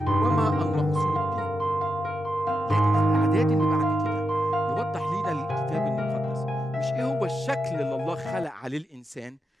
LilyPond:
<<
  \new Staff \with { instrumentName = "Harp" } { \time 6/8 \key c \minor \tempo 4. = 44 << { c'''2. | c'''2. | gis''2. | } \\ { g''16 f''16 bes'16 d16 c'''16 f''16 bes'16 c'''16 f''16 bes'16 c'''16 f''16~ | f''16 f''16 bes'16 ees16 c'''16 f''16 bes'16 c'''16 f''16 bes'16 c'''16 f''16 | r16 e''16 bes'16 c'16 gis''16 e''16 bes'16 gis''16 e''16 bes'16 gis''16 e''16 | } >> }
  \new Staff \with { instrumentName = "Harp" } { \time 6/8 \key c \minor <g, f' g' f''>16 d16 c'2~ c'16 c'16 | aes,16 ees16 c'2~ c'16 c'16 | c16 gis16 bes2~ bes16 bes16 | }
>>